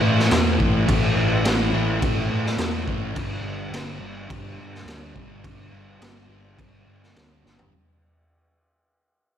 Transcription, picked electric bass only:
0.02 0.28 A2 medium
0.31 0.57 E2 medium
0.60 0.85 A1 medium
0.88 1.13 A1 loud
1.16 1.42 A1 medium
1.45 1.70 A1 loud
1.73 1.99 A1 medium
2.02 2.28 A1 medium
2.29 2.55 A2 medium
2.58 2.84 E2 loud
2.87 3.17 A1 medium
3.16 3.41 G1 loud
3.41 3.68 G1 medium
3.70 3.97 G1 medium
4.00 4.26 G1 medium
4.30 4.56 G1 medium
4.57 4.83 G2 medium
4.84 5.11 D2 medium
5.16 5.41 G1 medium
5.44 5.70 G1 loud
5.71 5.97 G1 medium
6.01 6.26 G1 loud
6.29 6.55 G1 medium
6.58 6.83 G1 medium
6.88 7.13 G2 loud
7.17 7.41 D2 medium
7.44 7.69 G1 medium

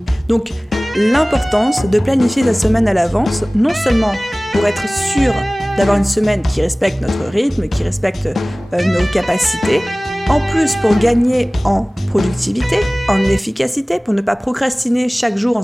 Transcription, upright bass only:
0.08 0.35 D2 medium
0.50 0.64 D2 medium
0.72 0.99 D2 medium
1.14 1.28 D2 medium
1.35 1.62 D2 medium
1.78 1.92 D2 medium
1.99 2.26 F#2 medium
2.42 2.55 F#2 medium
2.62 2.90 G1 medium
3.06 3.19 G1 medium
3.27 3.54 G1 medium
3.69 3.82 G1 medium
3.89 4.17 D2 medium
4.32 4.46 D2 medium
4.54 4.81 F2 medium
4.96 5.09 F2 medium
5.17 5.44 C2 medium
5.60 5.73 C2 medium
5.81 6.08 C2 medium
6.23 6.37 C2 loud
6.44 6.71 C2 medium
6.87 7.00 C2 medium
7.08 7.35 E2 medium
7.49 7.63 F1 medium
7.71 7.99 G1 loud
8.14 8.28 G1 medium
8.35 8.62 G1 medium
8.78 8.91 G1 medium
8.99 9.26 D2 medium
9.42 9.55 D2 medium
9.62 9.90 F2 medium
10.05 10.19 F2 medium
10.27 10.54 G1 medium
10.69 10.83 G1 medium
10.90 11.17 G1 medium
11.33 11.46 G1 medium
11.54 11.81 G1 medium
11.97 12.10 G1 medium
12.18 12.45 B1 medium
12.61 12.74 B1 medium
12.81 13.09 C2 medium
13.24 13.38 C2 medium

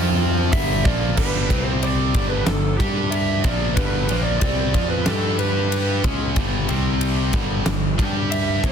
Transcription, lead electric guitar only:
0.53 0.83 E5 loud
0.84 1.17 D5 medium
1.17 1.64 B4 medium
1.65 1.83 C5 medium
1.83 2.29 D5 medium
2.29 2.48 B4 medium
2.45 2.77 A4 medium
2.77 3.13 G4 medium
3.11 3.45 E5 medium
3.41 3.75 D5 medium
3.75 4.22 B4 medium
4.23 4.39 D5 medium
4.40 4.89 D5 medium
4.90 5.07 B4 medium
5.05 5.36 A4 medium
5.39 6.00 B4 medium
8.31 8.65 E5 medium
8.64 8.71 D5 medium

